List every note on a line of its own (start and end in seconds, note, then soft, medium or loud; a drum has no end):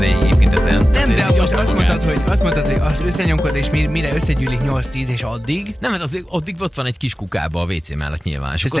0.00 0.15 A1 loud
0.00 0.54 A3 loud
0.00 7.60 A3 medium
0.00 7.60 C4 medium
0.00 0.54 G4 medium
0.00 3.72 G4 medium
0.00 0.54 C5 loud
0.08 0.15 C4 medium
0.08 open hi-hat medium
0.21 0.51 A1 medium
0.21 closed hi-hat soft
0.21 tambourine medium
0.21 low bongo medium
0.21 low conga loud
0.32 kick loud
0.32 closed hi-hat medium
0.32 mid tom loud
0.32 tambourine medium
0.32 low conga medium
0.46 tambourine soft
0.46 low bongo medium
0.46 high conga loud
0.57 1.07 E1 loud
0.57 1.52 A3 medium
0.57 0.70 C4 medium
0.57 1.52 G4 medium
0.57 1.52 C5 medium
0.57 cross-stick medium
0.57 open hi-hat medium
0.70 0.80 D4 medium
0.70 closed hi-hat soft
0.70 tambourine medium
0.70 low bongo medium
0.70 high conga loud
0.81 kick loud
0.81 tambourine medium
0.81 high conga loud
0.94 1.04 C4 loud
0.94 closed hi-hat medium
0.94 tambourine soft
0.94 low bongo medium
1.05 1.15 A1 loud
1.05 1.18 G4 medium
1.05 open hi-hat medium
1.19 closed hi-hat soft
1.19 mid tom loud
1.19 tambourine medium
1.19 low bongo loud
1.29 1.68 C5 medium
1.29 kick loud
1.29 closed hi-hat medium
1.29 tambourine medium
1.43 1.73 A1 medium
1.43 tambourine soft
1.43 low bongo medium
1.53 1.76 A3 loud
1.53 1.76 G4 medium
1.53 1.76 C5 loud
1.53 cross-stick medium
1.53 open hi-hat medium
1.53 high conga loud
1.61 closed hi-hat medium
1.68 1.78 D4 medium
1.68 closed hi-hat soft
1.68 tambourine medium
1.68 high bongo medium
1.68 low bongo medium
1.78 2.10 A1 loud
1.78 2.49 A3 medium
1.78 1.91 A3 medium
1.78 2.49 G4 medium
1.78 2.49 C5 medium
1.78 kick loud
1.78 closed hi-hat medium
1.78 tambourine medium
1.92 tambourine soft
1.92 low bongo medium
1.92 high conga loud
2.03 2.10 C4 medium
2.03 open hi-hat medium
2.16 2.47 A1 medium
2.16 closed hi-hat soft
2.16 tambourine medium
2.16 high bongo medium
2.16 low bongo medium
2.16 low conga loud
2.27 kick loud
2.27 closed hi-hat medium
2.27 mid tom loud
2.27 tambourine medium
2.27 low conga medium
2.40 3.09 D5 medium
2.40 tambourine soft
2.40 low bongo medium
2.40 high conga loud
2.52 3.02 E1 loud
2.52 3.71 A3 medium
2.52 2.65 C4 medium
2.52 3.71 G4 medium
2.52 3.71 D5 medium
2.52 cross-stick medium
2.52 open hi-hat medium
2.65 2.75 D4 medium
2.65 closed hi-hat soft
2.65 tambourine medium
2.65 low bongo medium
2.65 high conga medium
2.76 kick loud
2.76 mid tom medium
2.76 tambourine medium
2.89 2.99 C4 loud
2.89 closed hi-hat medium
2.89 tambourine soft
2.89 low bongo loud
3.01 3.10 A1 loud
3.01 3.13 G4 medium
3.01 mid tom medium
3.01 open hi-hat medium
3.14 closed hi-hat soft
3.14 tambourine medium
3.14 low bongo medium
3.14 low conga loud
3.25 kick loud
3.25 closed hi-hat medium
3.25 tambourine medium
3.38 3.69 A1 medium
3.38 3.87 C5 medium
3.38 tambourine soft
3.38 high bongo medium
3.38 low bongo medium
3.38 high conga medium
3.49 cross-stick medium
3.49 open hi-hat medium
3.49 low conga medium
3.56 closed hi-hat medium
3.63 3.73 D4 medium
3.63 closed hi-hat soft
3.63 tambourine medium
3.63 low bongo loud
3.74 4.05 A1 loud
3.74 4.44 A3 loud
3.74 3.86 A3 medium
3.74 4.44 G4 medium
3.74 7.63 A4 medium
3.74 4.44 C5 loud
3.74 kick loud
3.74 closed hi-hat medium
3.74 tambourine medium
3.87 tambourine soft
3.87 low bongo medium
3.87 high conga loud
3.98 4.05 C4 medium
3.98 open hi-hat medium
4.11 4.42 A1 medium
4.11 closed hi-hat soft
4.11 tambourine medium
4.11 low bongo medium
4.11 low conga loud
4.23 kick loud
4.23 closed hi-hat medium
4.23 mid tom loud
4.23 tambourine medium
4.23 low conga loud
4.35 tambourine soft
4.35 low bongo medium
4.35 high conga medium
4.47 4.97 E1 loud
4.47 5.42 A3 medium
4.47 4.60 C4 medium
4.47 5.42 G4 medium
4.47 5.42 C5 medium
4.47 cross-stick medium
4.47 open hi-hat medium
4.60 4.70 D4 medium
4.60 closed hi-hat soft
4.60 tambourine medium
4.60 low bongo medium
4.60 high conga medium
4.71 kick loud
4.71 tambourine medium
4.71 high conga medium
4.85 4.95 C4 loud
4.85 closed hi-hat medium
4.85 tambourine soft
4.85 low bongo medium
4.96 5.05 A1 loud
4.96 5.08 G4 medium
4.96 open hi-hat medium
5.09 closed hi-hat soft
5.09 mid tom loud
5.09 tambourine medium
5.09 low bongo medium
5.20 5.58 C5 medium
5.20 kick loud
5.20 closed hi-hat medium
5.20 tambourine medium
5.34 5.64 A1 medium
5.34 tambourine soft
5.34 low bongo medium
5.44 5.66 A3 loud
5.44 5.66 G4 medium
5.44 5.66 C5 loud
5.44 cross-stick medium
5.44 open hi-hat medium
5.44 high conga loud
5.51 closed hi-hat medium
5.58 5.68 D4 medium
5.58 closed hi-hat soft
5.58 tambourine medium
5.58 high bongo medium
5.58 low bongo medium
5.69 6.00 A1 loud
5.69 5.81 A3 medium
5.69 6.39 A3 medium
5.69 6.39 G4 medium
5.69 6.39 C5 medium
5.69 kick loud
5.69 closed hi-hat medium
5.69 tambourine medium
5.82 tambourine soft
5.82 low bongo medium
5.82 high conga loud
5.93 6.01 C4 medium
5.93 open hi-hat loud
6.06 6.37 A1 medium
6.06 closed hi-hat soft
6.06 tambourine medium
6.06 high bongo medium
6.06 low bongo medium
6.06 low conga loud
6.17 kick loud
6.17 closed hi-hat medium
6.17 mid tom loud
6.17 tambourine medium
6.17 low conga loud
6.32 tambourine soft
6.32 low bongo medium
6.32 high conga loud
6.42 6.92 E1 loud
6.42 7.26 A3 medium
6.42 6.55 C4 medium
6.42 7.26 G4 medium
6.42 6.91 D5 medium
6.42 7.26 D5 medium
6.42 cross-stick medium
6.42 open hi-hat medium
6.55 6.65 D4 medium
6.55 closed hi-hat soft
6.55 tambourine medium
6.55 low bongo medium
6.55 high conga medium
6.67 kick loud
6.67 mid tom medium
6.67 tambourine medium
6.80 6.90 C4 loud
6.80 closed hi-hat medium
6.80 tambourine soft
6.80 low bongo medium
6.91 7.00 A1 loud
6.91 7.04 E3 loud
6.91 cross-stick medium
6.91 mid tom medium
6.91 open hi-hat medium
7.04 closed hi-hat soft
7.04 tambourine medium
7.04 low bongo medium
7.04 low conga loud
7.15 kick loud
7.15 closed hi-hat medium
7.29 7.36 G1 medium
7.29 7.61 A3 medium
7.29 7.39 A3 loud
7.29 7.61 G4 medium
7.29 7.61 D5 medium
7.29 tambourine soft
7.29 high bongo medium
7.29 low bongo medium
7.29 high conga medium
7.39 7.47 C4 medium
7.39 cross-stick medium
7.39 open hi-hat medium
7.39 low conga loud
7.46 closed hi-hat medium
7.52 7.63 C4 medium
7.52 closed hi-hat soft
7.52 tambourine medium
7.52 low bongo medium
7.52 high conga medium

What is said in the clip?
egyébként ezen. Nem, de így most azt magát. mondtad, hogy, azt mondtad, hogy az összenyomkod, és mi- mire összegyűlik 8-10 és addig, Nem, hát az, addig ott van egy kis kukába a WC mellett nyilván. és aztán